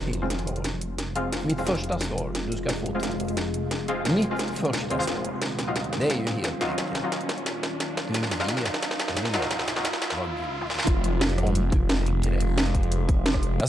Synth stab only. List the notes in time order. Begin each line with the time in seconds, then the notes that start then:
0.22 G#3 C4 F4
1.16 G#3 C4 F4
1.58 G#3 C4 F4
2.94 G#3 C4 F4
3.88 G#3 C4 F4
4.31 G#3 C4 F4
4.90 G#3 C4 F4
4.99 G#3 C4 F4
5.67 F#3 D#4 F4
6.61 F#3 D#4 F4
7.04 F#3 D#4 F4
8.40 F#3 D#4 F4
9.34 F#3 D#4 F4
9.76 F#3 D#4 F4